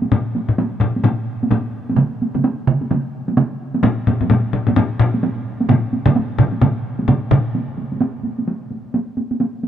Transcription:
0.02 taiko high
0.12 taiko low-mid, taiko high
0.35 taiko high
0.49 taiko low-mid
0.58 taiko high
0.81 taiko low-mid
0.96 taiko high
1.04 taiko low-mid, taiko high
1.43 taiko high
1.51 taiko low-mid, taiko high
1.89 taiko high
1.97 taiko mid, taiko high
2.22 taiko high
2.35 taiko mid, taiko high
2.44 taiko high
2.67 taiko mid
2.81 taiko high
2.91 taiko mid, taiko high
3.28 taiko high
3.37 taiko mid, taiko high
3.74 taiko high
3.83 taiko low-mid, taiko high
4.07 taiko low-mid, taiko high
4.21 taiko low-mid, taiko high
4.30 taiko low-mid, taiko high
4.53 taiko low-mid
4.67 taiko low-mid, taiko high
4.76 taiko low-mid, taiko high
5.00 taiko low-mid
5.14 taiko high
5.23 taiko high
5.60 taiko high
5.69 taiko low-mid, taiko mid, taiko high
5.93 taiko high
6.06 taiko low-mid, taiko mid, taiko high
6.16 taiko high
6.38 taiko low-mid, taiko mid
6.52 taiko high
6.61 taiko low-mid, taiko mid, taiko high
6.99 taiko high
7.08 taiko low-mid, taiko mid, taiko high
7.31 taiko low-mid, taiko mid
7.55 taiko high
7.78 taiko high
7.92 taiko high
8.01 taiko high
8.24 taiko high
8.38 taiko high
8.48 taiko high
8.71 taiko high
8.94 taiko high
9.17 taiko high
9.31 taiko high
9.40 taiko high
9.63 taiko high

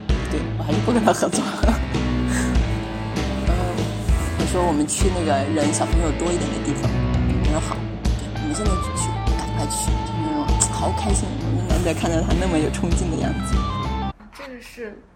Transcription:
0.09 B1 B2 F#3 B3, kick, snare, crash
0.38 A1 A2 E3
0.69 A1 A2 E3 A3, snare, crash
1.32 snare, crash
1.62 C2 C3 G3 C4, kick
1.92 B1 B2 F#3 B3, snare, crash
2.54 A1 A2 E3 A3, kick, snare, crash
3.13 C3 G3 C4, snare, tambourine, crash
3.19 C2
3.45 A1 A2 E3 A3, kick
3.75 A2 E3, snare, crash
3.79 A1
4.08 E2 E3 B3 E4, kick
4.38 C2 C3 G3 C4, snare, tambourine, crash
4.68 muted distorted electric guitar stroke, muted picked electric bass stroke
4.98 G2 G3 D4 G4, kick, snare, crash
5.60 A2 A3 E4 A4, snare, tambourine, crash
5.90 A1 A2 E3 A3, kick
6.25 snare
6.40 snare
6.69 high tom
6.83 B1 B2 F#3 B3, mid tom, tambourine
7.14 floor tom
7.30 floor tom
7.42 A1 A2 E3 A3, kick, snare, crash
7.74 A1 A2 E3
8.04 A1 A2 E3, kick, snare, tambourine, crash
8.35 A1 A2 E3 G5, tambourine
8.55 E5
8.63 E2 A2 E3 D5, kick, snare, tambourine, crash
8.84 C5
8.95 A1 A2 E3, tambourine
9.00 A4
9.16 G4
9.26 A1 A2 E3, kick, snare, tambourine, crash
9.31 A4
9.55 A2 E3
9.59 tambourine
9.85 A1 A2 E3, kick, snare, crash
10.15 A1 A2 E3
10.46 A1 A2 E3, kick, snare, tambourine, crash
10.78 E2 A2 E3, tambourine
11.08 A1 A2 E3, kick, snare, tambourine, crash
11.38 A1 A2 E3, tambourine
11.68 G1 A2 E3, kick, snare, tambourine, crash
12.01 B1 A2 E3, tambourine
12.30 C2 C3 G3 C4, kick, snare, crash
12.60 C2 C3 G3
12.91 C2 C3 G3, kick, snare, tambourine, crash
13.20 C2 C3 G3, tambourine
13.25 G5
13.40 E5
13.51 G2 C3 G3, kick, snare, tambourine, crash
13.56 D5
13.70 C5
13.82 C2 C3 G3, tambourine
13.86 A4
14.02 G4

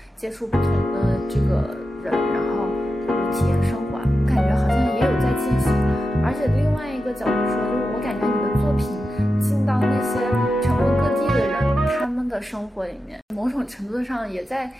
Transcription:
0.53 F#1 A#3 C#4 F4 G#4
1.03 A#1
1.18 muted fingered electric bass stroke
1.35 C#2
2.11 A#3 C#4 F4 G#4
3.08 A#3 C#4 F4 G#4
3.41 F#1
3.90 muted fingered electric bass stroke
4.05 C#2
4.37 C#5 F#5
4.69 A#4 F5
4.86 G#4 C#5
5.01 D2 A3 C4 E4 F#4
5.18 C2
5.51 C2
5.65 C#2 G#3 B3 D#4 F#4
6.15 D#2
6.30 muted fingered electric bass stroke
6.47 G#1
7.26 G#3 B3 D#4 F#4
8.21 G#3 B3 D#4 G#4
8.55 C#2
9.04 muted fingered electric bass stroke
9.19 G#2
9.81 G#3 B3 D#4 F#4
10.15 B4, muted fingered electric bass stroke
10.32 A#2
10.65 F1
10.78 F#1 G#3 A#3 C#4 F4 C#5
11.29 A#1 C#5
11.60 C#2
11.76 D#5

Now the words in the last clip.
接触不同的这个人，然后或者体验生活啊，我感觉好像也有在进行。而且另外一个角度说，就是我感觉你的作品进到那些全国各地的人他们的生活里面，某种程度上也在。